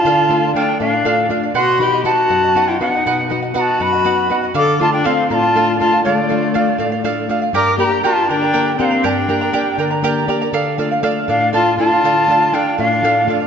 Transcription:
Already playing: A3 D4 F4 A5
0.05 D3 A4 D5 F5
0.29 A3 D4 F4 A4 D5 F5
0.44 D5 F5
0.54 A3 D4 F4 A4 D5 F5 G5
0.80 A2 D4 A4 D5 F5
0.93 D5 F5
1.05 A3 D4 F4 A4 D5 F5
1.29 A3 D4 F4 A4 D5 F5
1.43 D5 F5
1.54 B2 F#4 B4 D#5 F#5 C6
1.79 B3 D#4 F#4 G4 B4 D#5 F#5 B5
1.93 D#5 F#5
2.04 B3 D#4 F#4 B4 D#5 F#5 A5
2.08 F#4
2.29 F#2 B4 D#5 F#5
2.43 D#5 F#5
2.55 B3 D#4 F#4 B4 D#5 F#5
2.68 F4 G5
2.80 B3 D#4 F#4 B4 D#5 F#5
2.94 D#5 F#5
3.06 B2 B4 D#5 F#5
3.29 B3 D#4 F#4 B4 D#5 F#5
3.42 D#5 F#5
3.54 B3 D#4 F#4 B4 D#5 F#5 A#5
3.59 F#4 A5
3.80 F#2 F#4 B4 D#5 F#5 B5
3.93 D#5 F#5
4.04 B3 D#4 F#4 B4 D#5 F#5
4.30 B3 D#4 F#4 B4 D#5 F#5
4.43 D#5 F#5
4.54 D3 A4 D5 F5 D6
4.58 A4
4.79 A3 D4 F4 A4 D5 F5 A5
4.92 D4 D5 F5 G5
5.04 A3 C4 D4 F4 A4 D5 F5
5.30 A2 F4 A4 D5 F5 A#5
5.35 A5
5.43 D5 F5
5.55 A3 D4 F4 A4 D5 F5
5.80 A3 D4 F4 A4 D5 F5 A5
5.92 D5 F5
6.04 D3 A3 A4 D5 F5
6.29 A3 D4 F4 A4 D5 F5
6.42 D5 F5
6.54 A3 D4 F4 A4 D5 F5
6.78 A2 A4 D5 F5
6.92 D5 F5
7.04 A3 D4 F4 A4 D5 F5
7.29 A3 D4 F4 A4 D5 F5
7.42 D5 F5
7.53 G2 G4 A#4 D5 G5 A#5 D6
7.78 A#3 D4 G4 A#4 D5 G5 A#5 B5
7.84 A#5
7.91 A#4 D5 A#5
8.04 A#3 D4 F4 G4 A#4 D5 G5 A5 A#5
8.29 D3 D4 A#4 D5 G5 A#5
8.42 A#4 D5 A#5
8.53 A#3 D4 G4 A#4 D5 G5 A#5
8.78 A#3 C4 D4 G4 A#4 D5 F#5 G5 A#5
8.85 F5
8.91 A#4 D5 A#5
9.03 G2 D4 G4 A#4 D5 G5 A5 A#5
9.09 G5
9.28 A#3 D4 G4 A#4 D5 G5 A#5
9.41 A#4 D5 A#5
9.53 A#3 D4 G4 A#4 D5 G5 A#5
9.78 D3 A#4 D5 G5 A#5
9.91 A#4 D5 A#5
10.03 A#3 D4 G4 A#4 D5 G5 A#5
10.27 A#3 D4 G4 A#4 D5 G5 A#5
10.41 A#4 D5 A#5
10.53 D3 A4 D5 F5
10.78 A3 D4 F4 A4 D5 F5
10.91 D5 F5
11.03 A3 D4 F4 A4 D5 F5
11.28 A2 D4 A4 D5 F5
11.40 D5 F5
11.53 A3 D4 F4 A4 D5 F5 A5
11.77 A3 D4 F4 A4 D5 F5 A5
11.92 D5 F5
12.03 D3 A4 D5 F5
12.28 A3 D4 F4 A4 D5 F5
12.40 D5 F5
12.52 A3 D4 F4 A4 D5 F5 G5
12.78 A2 D4 A4 D5 F5
12.91 D5 F5
13.03 A3 D4 F4 A4 D5 F5
13.27 A3 D4 F4 A4 D5 F5
13.40 D5 F5

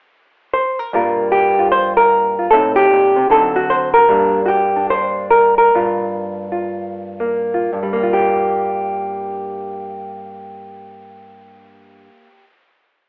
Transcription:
0.54 C5
0.79 A#4
0.93 G2 G3 A#3 F4 A#4
1.32 G4
1.59 F4
1.72 C5
1.97 A#4
2.39 F4
2.51 A2 A3 C4 D#4 A4
2.76 G4
2.91 A#2
3.16 C3
3.30 D3 F#3 C4 D#4 A4
3.56 F#4
3.70 C5
3.94 A#4
4.09 G2 G3 A#3 D4
4.46 F#4 G4
4.76 D4
4.90 C5
5.30 A#4
5.58 A#4
5.75 G2 F4
6.52 F4
7.20 A#3
7.54 F4
7.73 G2
7.83 G3
7.93 A#3
8.03 F4
8.13 G4

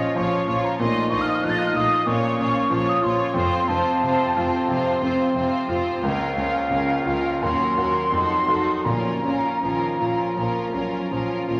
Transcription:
Already playing: A#2 F3 C#4 F4 C#5 D#5
0.15 A#1 A#2 F3 F4 C#5 C#6
0.48 A#1 A#2 F3 F4 C#5
0.64 A#5
0.79 A#1 A#2 F3 A3 D#4 F4 D#5 C6
1.09 A#1 A#2 D#4 D#5 C#6
1.13 A3 F4
1.21 F6
1.28 D#6
1.35 F6
1.43 A#1 A#2 F3 A3 F4 D#5 F#6
1.49 A6
1.58 F#6
1.67 F6
1.75 A#1 A#2 A3 F4 D#5 D#6
2.06 A#1 A#2 F3 A#3 C#4 F4 C#5 C#6
2.37 A#1 A#2 A#3 C#4 F4 C#5
2.70 A#1 A#2 F3 A#3 F4 C#5
2.89 D#6
3.02 A#1 A#2 A#3 F4 C#5 C6
3.19 C#6
3.34 F1 F2 F3 C4 F4 C5 C6
3.68 F1 F2 C4 F4 C5 A5
4.02 F1 F2 C3 C4 F4 C5
4.36 F1 F2 C4 F4 C5
4.68 F1 F2 C3 C4 F4 C5
5.02 F1 F2 C4 F4 C5
5.35 F1 F2 C3 C4 F4 C5
5.69 F1 F2 C4 F4 C5
6.02 C#2 F3 A#3 C#4 F4 A#4 F5
6.36 C#2 C#4 F4 A#4
6.70 C#2 C#3 C#4 F4 A#4
7.05 C#2 C#4 F4 A#4
7.42 D#2 F#3 C#4 F#4 A#4 C6
7.77 D#2 C#4 F#4 A#4
8.11 F1 F2 F#3 D#4 F#4 A4
8.47 F1 F2 D#4 F#4 A4
8.84 A#1 A#2 F3 C#4 F4 A#4 A#5
9.23 A#1 A#2 C#4 F4 A#4
9.62 A#1 A#2 D#3 F3 C#4 F4 A#4
9.99 A#1 A#2 F3 C#4 F4 A#4
10.36 A#1 A#2 F3 A#3 C#4 F4 A#4
10.73 A#1 A#2 F#3 C#4 F4 A#4
11.11 A#1 A#2 F3 C#4 F4 A#4
11.48 A#1 A#2 D#3 C#4 F4 A#4

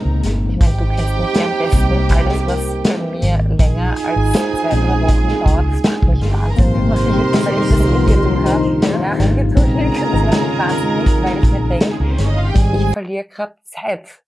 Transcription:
Already playing: A#2 C3 G#3 A#3 C4 C#4 D#4 A#4 C5 A#5
0.05 C#2
0.23 G1, snare, closed hi-hat
0.61 G#1 C4 D#4 G4 G5, kick, closed hi-hat
0.97 closed hi-hat
1.34 snare, closed hi-hat
1.72 C2 G3 A#3 C4, kick, closed hi-hat
2.09 kick, closed hi-hat
2.29 snare
2.47 A#4, closed hi-hat
2.84 snare, closed hi-hat
3.22 G#1, closed hi-hat
3.59 A#1 D#4 F4 G#4 G#5, kick, closed hi-hat
3.96 closed hi-hat
4.16 G#1
4.33 C5, snare, closed hi-hat
4.53 muted fingered electric bass stroke
4.71 A#1 G#3 C4 C#4 D#4, closed hi-hat
5.08 kick, closed hi-hat
5.28 snare
5.46 C#2, kick, closed hi-hat
5.84 snare, closed hi-hat
6.02 C2, kick
6.21 G1 F4 F5, snare, open hi-hat
6.30 G4 G5
6.39 G#4 G#5
6.49 A#4 A#5
6.56 G#1 A#2 G3 A#3 C4 D#4 G4 A#4 C5 C6, kick, closed hi-hat
6.76 C3 C4
6.96 closed hi-hat
7.13 C3 C4
7.32 D#3 D#4, snare, closed hi-hat
7.51 G3 G4
7.70 C2, kick, open hi-hat
7.88 F3 F4
8.07 kick, closed hi-hat
8.37 D4
8.44 D#3 D#4 C5, closed hi-hat
8.68 D#5
8.82 snare, closed hi-hat
8.93 F5
9.20 G#1, snare, closed hi-hat
9.57 A#1 C3 G#3 C4 C#4 D#4 F4 G#4 A#4 A#5, kick, closed hi-hat
9.75 C#3 C#4
9.94 D#4, closed hi-hat
10.13 G#1 D#3 D#4
10.31 C#3 C#4, snare, closed hi-hat
10.69 closed hi-hat
11.06 C#4, kick, closed hi-hat
11.25 snare
11.43 A#1, kick, closed hi-hat
11.80 snare, closed hi-hat
11.91 G#3 G#4
12.00 C#2 A#3 A#4
12.10 C4 C5
12.18 G1 C#4 C#5, snare, closed hi-hat
12.27 D#4 D#5
12.37 F4 F5
12.47 G4 G5
12.54 G#1 G3 C4 D#4 G4 G#4 G#5, kick, closed hi-hat
12.73 G#3 G#4

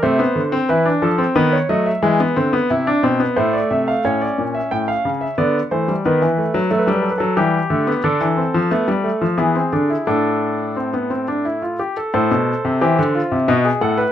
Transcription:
0.03 C3 A3 C5
0.19 B3
0.35 D3
0.52 C4
0.69 E3 E4 B4
0.86 D4
1.02 F3 A4
1.18 C4
1.35 D#3 B3 B4
1.53 C#5
1.69 F#3 A3 D#5
1.86 E5
2.02 E3 G#3
2.20 B3
2.36 D3 C4
2.53 B3
2.70 C3 E4
2.87 D4
3.03 B2 C4
3.20 B3
3.36 A2 A3 C5
3.53 D5
3.70 C3 E5
3.88 F5
4.05 A2 C#4 C#5
4.21 D5
4.38 A#2
4.55 E5
4.71 A2 G5
4.88 F5
5.05 C#3
5.21 E5
5.38 D3 B3 D5
5.71 E3 A3 C5
5.88 G3
6.05 D#3 B3 B4
6.22 E3
6.38 A3
6.54 F#3
6.71 F#3 A3 A4
6.79 B4
6.87 G3 A4
6.95 B4
7.02 A4
7.10 B4
7.18 F#3 A4
7.37 E3 G3 G4
7.70 D3 A3
7.87 B3
8.04 D3 D4 A4
8.21 E3
8.37 C4
8.54 F3
8.71 A3 B3
8.88 G3
9.04 A3
9.21 F3
9.38 E3 B3 G#4
9.55 C4
9.73 D3 D4
9.90 E4
10.07 A2 D4 A4
10.76 C4
10.93 B3
11.10 C4
11.28 D4
11.45 E4
11.62 F4
11.79 G4
11.97 A4
12.14 A2 A4 C5
12.31 B2
12.65 C3
12.81 E3 G4 C5
12.99 D3
13.15 F4
13.32 C3
13.48 B2 F#4 D#5
13.65 G#4
13.81 A2 A4 F#5
13.98 B4

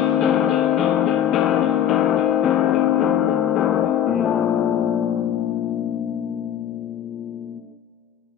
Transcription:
Already playing: D#3 A3 C4
0.21 F2 D#3 A3 C4
0.49 D#3 A3 C4
0.78 F2 D#3 A3 C4
1.06 D#3 A3 C4
1.33 F2 D#3 A3 C4
1.60 D#3 A3 C4
1.89 F2 D#3 A3 C4
2.16 D#3 A3 C4
2.43 F2 D#3 A3 C4
2.72 D#3 A3 C4
3.00 F2 D#3 A3 C4
3.27 D#3 A3 C4
3.56 F2 D#3 A3 C4
3.83 D#3 A3 C4
4.07 A#2
4.14 F3
4.20 A3
4.25 D4

